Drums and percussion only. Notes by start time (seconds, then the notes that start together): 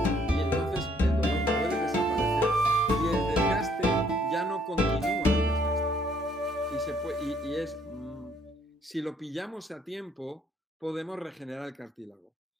0.05 cowbell, high conga
0.29 high conga
0.52 cowbell, high conga, low conga
0.76 high conga, low conga
0.99 cowbell, high conga
1.23 cowbell, high conga
1.47 cowbell, high conga
1.71 high conga
1.94 cowbell, high conga
2.42 cowbell, high conga
2.66 high conga
2.89 cowbell, high conga
3.13 high conga
3.36 cowbell, high conga
3.83 cowbell, high conga
4.78 cowbell, high conga
5.25 low bongo, low conga